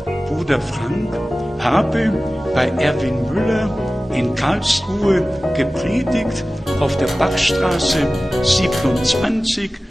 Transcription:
0.06 fingered electric bass F#1, tonewheel organ G#3 F4 F#4 G#4, upright piano F#4 G#4 A#4 F5
0.13 tonewheel organ A#4
0.48 fingered electric bass G#1, upright piano G#5
0.71 upright piano A#5
0.89 fingered electric bass A#1, upright piano A#2, tonewheel organ G#3 D4 F4 A#4
1.12 upright piano F4 G#4 A#4 D5
1.31 fingered electric bass D2, upright piano F4 G#4 A#4 F5
1.71 fingered electric bass D#2, upright piano D#3 D#4 F#4 A#4 C#5, tonewheel organ C#4 D#4 F#4 A#4
2.13 fingered electric bass C#2, upright piano D#4 F#4 A#4 C#5
2.45 upright piano D#4 F#4 A#4 C#5
2.54 fingered electric bass F2
2.77 upright piano D#4 F#4 A#4 D#5
2.94 fingered electric bass G1, upright piano D#4 F#4 A#4 C#5
3.36 fingered electric bass G#1, upright piano G#2 D#4 F#4 G#4 B4, tonewheel organ F#3 B3 D#4 G#4
3.77 fingered electric bass B1, upright piano D#4 F#4 G#4 B4
4.10 upright piano D#4 F#4 G#4 C#5
4.19 fingered electric bass G#1
4.43 upright piano F#5
4.60 fingered electric bass F#1, tonewheel organ D#5, upright piano A#5
4.83 tonewheel organ B4, upright piano B5
5.02 fingered electric bass C#2, upright piano C#3 D#4 F4 B4 C#5, tonewheel organ F3 C#4 D#4 B4
5.43 fingered electric bass D#2, upright piano D#4 F4 B4 D#5
5.74 upright piano D#4 F4 B4 C#5
5.84 fingered electric bass A#1
6.06 upright piano D#4 F4 B4 D#5
6.25 fingered electric bass G#1, upright piano D#4 F4 B4 D#5, tonewheel organ A#4
6.49 tonewheel organ G#4
6.66 fingered electric bass F#1, tonewheel organ F#3 A#3 C#4 A#4, upright piano C#4 F#4 A#4 C#5, saxophone section F#4 A#4 C#5, tambourine
6.89 tambourine
6.98 upright piano C#4 F#4 A#4 D#5
7.08 fingered electric bass A#1, saxophone section C#4 F#4 A#4, clap, tambourine
7.19 upright piano C#4 F#4 A#4 D#5
7.31 tambourine
7.48 fingered electric bass C#2, upright piano C#4 F#4 A#4 C#5, saxophone section C#4 F#4 A#4, tambourine
7.71 saxophone section C#5, clap, tambourine
7.81 upright piano C#4 F#4 A#4 D#5
7.91 fingered electric bass D#2, saxophone section F#4 A#4 D#5, clap, tambourine
8.01 upright piano C#4 F#4 A#4 D#5
8.13 fingered electric bass A#1, tambourine
8.31 fingered electric bass B1, upright piano B2 B3 D#4 F#4 B4, tonewheel organ F#3 B3 D#4 B4, saxophone section F#4 C#5, tambourine
8.55 tambourine
8.63 upright piano B3 D#4 F#4 G#4
8.73 fingered electric bass G#1, clap, tambourine
8.83 upright piano B3 D#4 F#4 A#4
8.96 saxophone section D#4 F#4 B4, tambourine
9.13 fingered electric bass F#1, upright piano B3 D#4 F#4 G#4, tambourine

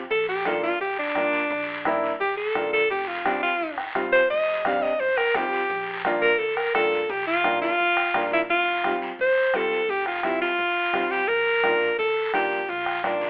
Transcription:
0.10 upright bass A#1, alto saxophone A4, bombo low, high conga, long guiro
0.29 alto saxophone G4
0.45 upright piano A#3 D4 F4, alto saxophone A4, bombo rim, high conga, short guiro
0.63 alto saxophone F4, short guiro
0.81 upright bass D2, alto saxophone G4, high conga, long guiro
0.99 alto saxophone D4
1.15 upright bass A#1, upright piano A#3 D4 F4, bombo low, bombo rim, high conga, short guiro
1.33 short guiro
1.50 upright bass A#1, bombo low, high conga, long guiro
1.85 upright piano A#3 D4 E4, bombo rim, high conga, short guiro
2.04 short guiro
2.20 upright bass D2, alto saxophone G4, high conga, long guiro
2.37 alto saxophone A4
2.55 upright bass A#1, upright piano A#3 D4 F4, bombo low, bombo rim, high conga, low conga, short guiro
2.73 alto saxophone A4, short guiro
2.90 upright bass F1, alto saxophone G4, bombo low, high conga, long guiro
3.08 alto saxophone F4
3.25 upright piano G3 C4 F4, alto saxophone D4, bombo rim, high conga, short guiro
3.43 alto saxophone F4, short guiro
3.60 upright bass G1, high conga, long guiro
3.78 bombo rim
3.95 upright bass F1, upright piano G3 C4 F4, bombo low, bombo rim, high conga, short guiro
4.13 alto saxophone C5, short guiro
4.30 upright bass F1, alto saxophone D#5, bombo low, high conga, long guiro
4.65 upright piano G3 C4 D4, alto saxophone F5, bombo rim, high conga, short guiro
4.82 alto saxophone D#5, short guiro
5.00 upright bass G1, alto saxophone C5, high conga, long guiro
5.18 alto saxophone A#4, bombo rim
5.34 upright bass F1, upright piano G3 C4 F4, alto saxophone G4, bombo low, bombo rim, high conga, low conga, short guiro
5.53 short guiro
5.70 upright bass A#1, bombo low, high conga, long guiro
6.05 upright piano A#3 D4 F4, bombo rim, high conga, short guiro
6.22 alto saxophone A#4, short guiro
6.39 upright bass D2, alto saxophone A4, high conga, long guiro
6.57 alto saxophone A#4, bombo rim
6.74 upright bass A#1, upright piano A#3 D4 F4, alto saxophone A4, bombo low, bombo rim, high conga, short guiro
6.92 short guiro
7.09 upright bass A#1, alto saxophone G4, bombo low, high conga, long guiro
7.27 alto saxophone F4
7.44 upright piano A#3 D4 F4, bombo rim, high conga, short guiro
7.62 alto saxophone F4, low conga, short guiro
7.79 upright bass D2, high conga, long guiro
7.97 bombo rim
8.14 upright bass A#1, upright piano A#3 D4 F4, bombo low, bombo rim, high conga, low conga, short guiro
8.32 alto saxophone E4, short guiro
8.49 upright bass F1, alto saxophone F4, bombo low, high conga, long guiro
8.84 upright piano G3 C4 F4, bombo rim, high conga, short guiro
9.02 short guiro
9.19 upright bass G1, alto saxophone C5, bombo low, high conga, long guiro
9.54 upright bass F1, upright piano G3 C4 F4, alto saxophone A4, bombo low, bombo rim, high conga, short guiro
9.71 short guiro
9.89 upright bass F1, alto saxophone G4, bombo low, high conga, long guiro
10.06 alto saxophone F4, bombo rim
10.23 upright piano G3 C4 F4, alto saxophone E4, bombo rim, high conga, short guiro
10.41 alto saxophone F4, short guiro
10.59 upright bass G1, bombo low, high conga, long guiro
10.93 upright bass F1, upright piano G3 C4 F4, bombo rim, high conga, low conga, short guiro
11.11 alto saxophone G4, short guiro
11.28 upright bass A#1, alto saxophone A#4, bombo low, high conga, long guiro
11.64 upright piano A#3 D4 F4, bombo rim, high conga, short guiro
11.81 short guiro
11.98 upright bass D2, alto saxophone A4, bombo low, high conga, long guiro
12.33 upright bass A#1, upright piano A#3 D4 F4, alto saxophone G4, bombo low, bombo rim, high conga, short guiro
12.51 short guiro
12.68 upright bass A#1, alto saxophone F4, bombo low, high conga, long guiro
12.86 bombo rim
13.03 upright piano A#3 D4 F4, alto saxophone D4, bombo rim, high conga, short guiro
13.21 low conga, short guiro

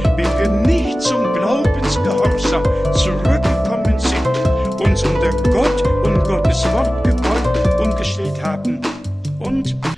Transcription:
Already playing: harp A4 C5 D5
0.04 808-style bass B1, synth pluck B2, ambient pad B3 A4 D5, soft synth lead E5, harp E5, kick, closed hi-hat
0.24 synth pluck F#3, harp D5, snare, clap, closed hi-hat, open hi-hat
0.31 closed hi-hat
0.38 closed hi-hat
0.45 synth pluck A3, closed hi-hat
0.65 808-style bass B1, synth pluck B3, kick, closed hi-hat
0.71 closed hi-hat
0.78 closed hi-hat
0.85 synth pluck D4, soft synth lead F#5
1.05 synth pluck B2, harp C5, soft synth lead D5
1.24 synth pluck F#3, harp D5
1.45 synth pluck A3, soft synth lead E5
1.65 808-style bass G1, synth pluck G2, ambient pad G3 D4 B4, harp A4, soft synth lead B4, kick, closed hi-hat
1.84 synth pluck D3, snare, clap, closed hi-hat
1.95 808-style bass G2, harp B4
2.05 synth pluck G3, closed hi-hat
2.11 closed hi-hat
2.18 closed hi-hat
2.25 808-style bass G1, synth pluck B3, harp A4, kick, closed hi-hat
2.31 closed hi-hat
2.38 closed hi-hat
2.44 synth pluck D4, harp B4, snare, clap, closed hi-hat
2.65 808-style bass G1, synth pluck G2, harp C5, soft synth lead D5, kick, closed hi-hat
2.84 808-style bass G1, synth pluck D3, harp D5, soft synth lead E5, closed hi-hat
2.95 808-style bass G1, kick
3.05 808-style bass G1, synth pluck G3, soft synth lead D5, closed hi-hat
3.25 808-style bass C2, synth pluck C3, ambient pad C4 A4 E5, harp E5, soft synth lead E5, kick, closed hi-hat
3.44 808-style bass C2, synth pluck E3, harp D5, kick, snare, clap, open hi-hat
3.65 synth pluck G3, closed hi-hat
3.85 808-style bass C2, synth pluck A3, kick, closed hi-hat
4.04 synth pluck C4, soft synth lead F#5, snare, clap, closed hi-hat
4.11 snare, clap, closed hi-hat
4.18 closed hi-hat
4.25 synth pluck C3, harp C5, soft synth lead E5, closed hi-hat
4.35 snare
4.45 808-style bass C2, synth pluck E3, harp E5, kick, closed hi-hat
4.65 synth pluck G3, closed hi-hat
4.71 closed hi-hat
4.78 closed hi-hat
4.85 808-style bass G1, synth pluck G2, ambient pad G3 D4 B4, harp A4, soft synth lead B4, kick, closed hi-hat
5.04 synth pluck D3, snare, clap, closed hi-hat
5.15 808-style bass B1, harp B4
5.25 synth pluck G3, closed hi-hat
5.31 closed hi-hat
5.38 closed hi-hat
5.44 808-style bass G1, synth pluck B3, harp A4, kick, closed hi-hat
5.51 closed hi-hat
5.58 closed hi-hat
5.64 synth pluck D4, harp B4, snare, clap, closed hi-hat
5.84 808-style bass G1, synth pluck G2, harp C5, soft synth lead D5, kick, closed hi-hat
6.04 808-style bass G1, synth pluck D3, harp D5, soft synth lead E5, closed hi-hat
6.15 808-style bass G1, kick
6.25 808-style bass G1, synth pluck G3, soft synth lead D5, closed hi-hat
6.44 808-style bass B1, synth pluck B2, ambient pad B3 A4 D5, soft synth lead E5, harp E5, kick, closed hi-hat
6.64 synth pluck F#3, harp D5, snare, clap, closed hi-hat, open hi-hat
6.71 closed hi-hat
6.78 closed hi-hat
6.85 synth pluck A3, closed hi-hat
7.05 808-style bass B1, synth pluck B3, kick, closed hi-hat
7.11 closed hi-hat
7.18 closed hi-hat
7.24 synth pluck D4, soft synth lead F#5, snare, clap, closed hi-hat
7.31 snare, clap, closed hi-hat
7.38 closed hi-hat
7.45 808-style bass A1, synth pluck B2, harp C5, soft synth lead D5, closed hi-hat
7.55 808-style bass B1, snare
7.64 808-style bass B1, synth pluck F#3, harp D5, kick, closed hi-hat
7.71 closed hi-hat
7.78 closed hi-hat
7.85 synth pluck A3, soft synth lead E5, closed hi-hat
7.91 808-style bass A1, closed hi-hat
7.98 closed hi-hat
8.05 synth pluck G2, closed hi-hat
8.25 synth pluck D3, open hi-hat
8.45 synth pluck G3, closed hi-hat
8.65 synth pluck B3, closed hi-hat
8.84 synth pluck D4, snare, clap, closed hi-hat
9.04 synth pluck G2, closed hi-hat
9.25 synth pluck D3, closed hi-hat
9.45 synth pluck G3, closed hi-hat
9.65 synth pluck C3, closed hi-hat
9.84 synth pluck E3, snare, clap, open hi-hat

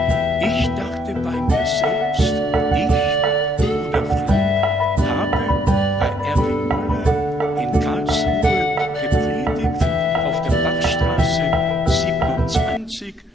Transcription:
Already playing: pan flute E5
0.08 nylon-string guitar E2, charango E4 G4 B4 E5 G5, bombo low, shaker
0.43 nylon-string guitar B2, charango E4 B4 E5 G5, bombo rim
0.60 charango G5, bombo low
0.64 charango E4 B4
0.79 nylon-string guitar E3, charango E4 B4 E5 G5
1.14 nylon-string guitar B2, charango E4 B4 E5 G5
1.33 charango E4 B4 G5
1.48 nylon-string guitar D3, charango A4 D5 F#5, pan flute E5, bombo low, shaker
1.84 charango A4 D5 F#5, bombo rim
2.01 charango D5 F#5
2.18 nylon-string guitar A3 D4 F#4, charango A4 D5 F#5, pan flute D5, bombo low, shaker
2.54 charango A4 D5 F#5, bombo rim, bombo low
2.71 charango D5 F#5, bombo low
2.89 nylon-string guitar D3, charango A4 D5 F#5, pan flute D5, bombo low, shaker
3.24 charango A4 D5 F#5, bombo rim
3.41 charango D5 F#5
3.58 nylon-string guitar A3 D4 F#4, charango A4 D5 F#5, pan flute A4, bombo low, shaker
3.93 charango A4 D5 F#5, bombo rim, bombo low
4.09 charango D5 F#5, bombo low
4.27 nylon-string guitar G2, charango G4 B4 D5 G5 B5, pan flute E5, bombo low, shaker
4.62 charango B4 D5 G5 B5, bombo rim
4.80 charango B4 D5 B5
4.97 nylon-string guitar B3 D4 G4, charango B4 D5 G5 B5, pan flute D5, bombo low, shaker
5.32 charango B4 D5 G5 B5, bombo rim, bombo low
5.48 charango B4 D5 B5, bombo low
5.67 nylon-string guitar G2, charango G4 B4 D5 G5 B5, pan flute D5, bombo low, shaker
6.02 charango B4 D5 G5 B5, bombo rim, bombo low
6.19 charango B4 D5 B5
6.35 nylon-string guitar B3 D4 G4, pan flute A4, charango B4 D5 G5 B5, bombo low, shaker
6.71 charango B4 D5 G5 B5, bombo rim, bombo low
6.89 charango B4 D5 B5, bombo low
7.04 nylon-string guitar D3, charango A4 D5 F#5, bombo low, shaker
7.40 charango A4 D5 F#5, bombo rim
7.57 charango D5 F#5
7.72 nylon-string guitar A3 D4 F#4, charango A4 D5 F#5, bombo low, shaker
8.09 charango A4 D5 F#5, pan flute E5, bombo rim, bombo low
8.26 charango D5 F#5, bombo low
8.43 nylon-string guitar D3, charango A4 D5 F#5, pan flute F#5, bombo low, shaker
8.77 charango A4 D5 F#5, pan flute F#5, bombo rim
8.94 pan flute D5, charango D5 F#5
9.11 nylon-string guitar A3 D4 F#4, charango A4 D5 F#5, bombo low, shaker
9.47 charango A4 D5 F#5, bombo rim, bombo low
9.64 charango D5 F#5, bombo low
9.80 nylon-string guitar E3, charango E4 G4 B4 E5 G5, pan flute E5, bombo low, shaker
10.15 charango E4 B4 E5 G5, bombo rim
10.33 charango E4 B4 G5
10.43 pan flute E5
10.49 nylon-string guitar B3 E4 G4, charango E4 B4 E5 G5, pan flute D5, bombo low, shaker
10.84 charango E4 B4 E5 G5, bombo rim, bombo low
11.01 charango E4 B4 G5, bombo low
11.18 nylon-string guitar E3, charango E4 G4 B4 E5 G5, pan flute E5, bombo low, shaker
11.52 charango E4 B4 E5 G5, bombo rim, bombo low
11.69 charango E4 B4 G5
11.85 nylon-string guitar B3 E4 G4, charango E4 B4 E5 G5, pan flute E5, bombo low, shaker
12.20 charango E4 B4 E5 G5, bombo rim, bombo low
12.37 charango E4 B4 G5, bombo low
12.54 charango A4 D5 F#5, pan flute E5, bombo low, shaker

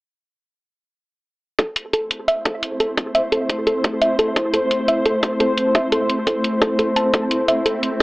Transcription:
1.59 synth drone A3 C4 E4 C5, synth pluck A4, kick, closed hi-hat
1.76 closed hi-hat
1.93 synth pluck A4, closed hi-hat
2.11 closed hi-hat
2.28 synth pluck E5, closed hi-hat
2.45 synth pluck A4, kick, closed hi-hat
2.63 closed hi-hat
2.80 synth pluck A4, closed hi-hat
2.97 kick, closed hi-hat
3.15 synth pluck E5, closed hi-hat
3.32 synth pluck A4, closed hi-hat
3.50 kick, closed hi-hat
3.67 synth pluck A4, closed hi-hat
3.84 kick, closed hi-hat
4.02 synth pluck E5, closed hi-hat
4.19 synth pluck A4, closed hi-hat
4.36 kick, closed hi-hat
4.54 synth pluck A4, closed hi-hat
4.71 closed hi-hat
4.88 synth pluck E5, closed hi-hat
5.06 synth pluck A4, closed hi-hat
5.23 kick, closed hi-hat
5.40 synth pluck A4, closed hi-hat
5.58 closed hi-hat
5.75 synth pluck E5, kick, closed hi-hat
5.92 synth pluck A4, closed hi-hat
6.10 closed hi-hat
6.27 synth pluck A4, kick, closed hi-hat
6.44 closed hi-hat
6.62 synth pluck A4, kick, closed hi-hat
6.79 synth pluck A4, closed hi-hat
6.96 synth pluck A5, closed hi-hat
7.14 synth pluck A4, synth drone E5, kick, closed hi-hat
7.31 closed hi-hat
7.48 synth pluck E5, closed hi-hat
7.66 synth pluck A4, closed hi-hat
7.83 closed hi-hat

